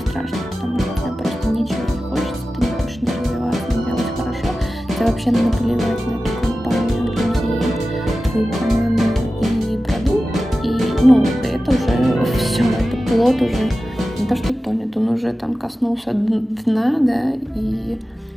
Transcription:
0.05 E2 E3 B4, kick, closed hi-hat
0.32 G3 E4 F#4 A4 D5, snare, closed hi-hat
0.51 F#2 G4, closed hi-hat
0.77 G3 D4 E4 F#4 B4, kick, snare, closed hi-hat
0.87 G3 E4 F#4 D5
0.97 E2 E4, kick, closed hi-hat
1.24 G3 D4 E4 F#4 E5, snare, closed hi-hat
1.33 G3 E4 F#4 B4
1.42 D2, kick, closed hi-hat
1.70 G3 E4 F#4 E5, snare, closed hi-hat
1.79 G3 E4 F#4 D5
1.88 C2 C3 B3 D4 E4, kick, closed hi-hat
2.16 C4 E4 B4 D5, snare, closed hi-hat
2.34 B1, closed hi-hat
2.61 B3 C4 D4 E4 B4 E5, kick, snare, closed hi-hat
2.71 C4 E4 B4 D5
2.79 D2, kick, closed hi-hat
3.07 C4 E4 B4 D5, snare, closed hi-hat
3.16 C4 E4 B4 D5
3.24 D#2 E4, kick, closed hi-hat
3.52 C4 E4 G4 B4 D5, snare, closed hi-hat
3.61 C4 E4 B4 E5
3.70 D2 D3 F#3 C4 E4 F#4, kick, closed hi-hat
3.97 C4 E4 F#4 D5, snare, closed hi-hat
4.15 B1, closed hi-hat
4.36 C#4
4.43 C4 D4 E4 F#4 B4, kick, snare, closed hi-hat
4.53 C4 E4 F#4 E5
4.61 C2, kick, closed hi-hat
4.88 C4 E4 F#4 D5, snare, closed hi-hat
4.96 C4 E4 F#4 D5
5.06 A1, kick, closed hi-hat
5.33 C4 E4 F#4 C5, snare, closed hi-hat
5.43 C4 E4 F#4 D5
5.52 G1 G2 A3 B3 F#4, kick, closed hi-hat
5.79 A3 F#4 G4 B4, snare, closed hi-hat
5.98 B1 G4, closed hi-hat
6.26 A3 F#4 G4 A4, kick, snare, closed hi-hat
6.35 A3 F#4 G4 B4
6.43 D2 D3 F3 C4 E4 C5, kick, closed hi-hat
6.71 A3 D4 F4 C5, snare, closed hi-hat
6.80 A3 D4 F4 B4
6.88 G1 G2 F3 A3 B3 G4, kick, closed hi-hat
7.16 A3 F4 G4 A4 B4, snare, closed hi-hat
7.25 A3 F4 G4 B4
7.34 C2 C3 E3 A3 D4 B4, kick, closed hi-hat
7.61 C4 E4 A4 D5, snare, closed hi-hat
7.80 A1, closed hi-hat
8.07 C4 E4 A4 C5 D5, kick, snare, closed hi-hat
8.16 C4 E4 A4 D5
8.25 D2 D3 E3 G3 C4, kick, closed hi-hat
8.52 C4 E4 G4 D5, snare, closed hi-hat
8.62 C4 E4 G4 D5
8.70 G#1, kick, closed hi-hat
8.98 C4 E4 G4 D5, snare, closed hi-hat
9.07 C4 E4 G4 D5
9.16 G1 G2 F#3 A3 B3, kick, closed hi-hat
9.43 G4, snare, closed hi-hat
9.61 B1 B4, closed hi-hat
9.89 D5, kick, snare, closed hi-hat
10.06 D2 D3 E3 G3 C4, kick, closed hi-hat
10.27 B4
10.34 C4 E4 G4 A4 D5, snare, closed hi-hat
10.43 C4 E4 G4 D5
10.52 D#2, kick, closed hi-hat
10.79 C4 E4 G4 A4, snare, closed hi-hat
10.89 C4 E4 G4 D5
10.96 D2 D3 G3 B3 G4, kick, closed hi-hat
11.23 B3 D4 G4 B4, snare, closed hi-hat
11.27 D5
11.41 B1 G4, closed hi-hat
11.70 E2 B3 D4 G4 D5, kick, snare, closed hi-hat
11.80 B3 D4 G4 A4
11.87 D2 B2 C3 D3 E3 F#3 A4, kick, snare
12.02 snare
12.15 B3 E4 F#4 B4 C5
12.25 B3 E4 F#4 A4, snare
12.33 G#1 A3 C5, kick, snare
12.61 B3 E4 F#4 B4, snare
12.70 B3 E4 F#4 D5, snare
12.79 G1 G2 E3 A3 B3 G4, kick, closed hi-hat
13.07 A1 A3 E4 G4 B4, snare, closed hi-hat
13.25 D2 D4, closed hi-hat
13.52 A3 E4 G4 D5, kick, snare, closed hi-hat
13.70 B1 B2 D#3 A3 B3 D#4 F#4, kick, closed hi-hat
13.97 A3 D#4 F#4 B4, snare, closed hi-hat
14.16 F2, closed hi-hat
14.43 A3 D#4 E4 F#4 B4, kick, snare, closed hi-hat

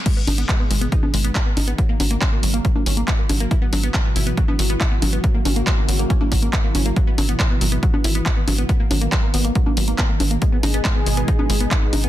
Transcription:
0.06 B2 D#3 G#3 D#4 G#4, kick, closed hi-hat, crash
0.17 B3
0.27 G#1 D#4, open hi-hat, high conga
0.38 B3, closed hi-hat
0.49 G#3, kick, clap, closed hi-hat
0.60 B3
0.70 G#1 G#3, open hi-hat
0.81 B3, closed hi-hat
0.92 D#4, kick, closed hi-hat
1.03 B3, high conga
1.14 G#1 G#3, open hi-hat
1.24 B3, closed hi-hat
1.35 G#3, kick, clap, closed hi-hat
1.46 B3
1.57 G#1 D#4, open hi-hat, high conga
1.68 B3, closed hi-hat
1.78 C#3 F#3 A#3 F#4, kick, closed hi-hat
1.89 A#3
2.00 G#1 F#3, open hi-hat, high conga
2.11 A#3, closed hi-hat
2.21 C#4, kick, clap, closed hi-hat
2.32 A#3
2.43 G#1 F#3, open hi-hat
2.54 A#3, closed hi-hat
2.65 F#3, kick, closed hi-hat
2.76 A#3, high conga
2.86 G#1 C#4, open hi-hat
2.97 A#3, closed hi-hat
3.08 F#3, kick, clap, closed hi-hat
3.19 A#3
3.29 G#1 F#3, open hi-hat, high conga
3.40 A#3, closed hi-hat
3.51 B2 E3 E4, kick, closed hi-hat
3.62 B3
3.73 G#1 F#3, open hi-hat, high conga
3.83 B3, closed hi-hat
3.94 F#3, kick, clap, closed hi-hat
4.05 B3
4.16 G#1 E4, open hi-hat
4.27 B3, closed hi-hat
4.37 F#3, kick, closed hi-hat
4.48 B3, high conga
4.59 G#1 F#3, open hi-hat
4.70 B3, closed hi-hat
4.81 E4, kick, clap, closed hi-hat
4.91 B3
5.02 G#1 F#3, open hi-hat, high conga
5.13 B3, closed hi-hat
5.24 C#3 F#3 A#3 E4, kick, closed hi-hat
5.35 A#3
5.45 G#1 C#4, open hi-hat, high conga
5.56 A#3, closed hi-hat
5.67 F#3, kick, clap, closed hi-hat
5.78 A#3
5.88 G#1 F#3, open hi-hat
5.99 A#3, closed hi-hat
6.10 C#4, kick, closed hi-hat
6.21 A#3, high conga
6.32 G#1 F#3, kick, open hi-hat
6.42 A#3, closed hi-hat
6.53 F#3, kick, clap, closed hi-hat
6.64 A#3
6.75 G#1 C#4, open hi-hat, high conga
6.86 A#3, closed hi-hat
6.96 B2 E3 F#3, kick, closed hi-hat
7.07 B3
7.18 G#1 F#3, open hi-hat, high conga
7.29 B3, closed hi-hat
7.40 E4, kick, clap, closed hi-hat
7.50 B3
7.61 G#1 F#3, open hi-hat
7.72 B3, closed hi-hat
7.83 F#3, kick, closed hi-hat
7.94 B3, high conga
8.04 G#1 E4, open hi-hat
8.15 B3, closed hi-hat
8.26 F#3, kick, clap, closed hi-hat
8.37 B3
8.48 G#1 F#3, open hi-hat, high conga
8.58 B3, closed hi-hat
8.69 D#3 A#3 B3, kick, closed hi-hat
8.80 A#3
8.91 G#1 F#3, open hi-hat, high conga
9.01 A#3, closed hi-hat
9.12 F#3, kick, clap, closed hi-hat
9.23 A#3
9.34 G#1 B3, open hi-hat
9.45 A#3, closed hi-hat
9.55 F#3, kick, closed hi-hat
9.66 A#3, high conga
9.77 G#1 F#3, open hi-hat
9.88 A#3, closed hi-hat
9.98 B3, kick, clap, closed hi-hat
10.09 A#3
10.20 G#1 F#3, open hi-hat, high conga
10.31 A#3, closed hi-hat
10.42 B2 G#3 D#4 G#4, kick, closed hi-hat
10.52 B3
10.63 G#1 D#4, open hi-hat, high conga
10.74 B3, closed hi-hat
10.85 G#3, kick, clap, closed hi-hat
10.96 B3
11.06 G#1 G#3, open hi-hat
11.17 B3, closed hi-hat
11.28 D#4, kick, closed hi-hat
11.39 B3, high conga
11.50 G#1 G#3, open hi-hat
11.60 B3, closed hi-hat
11.71 G#3, kick, clap, closed hi-hat
11.82 B3
11.93 G#1 D#4, open hi-hat, high conga
12.04 B3, closed hi-hat

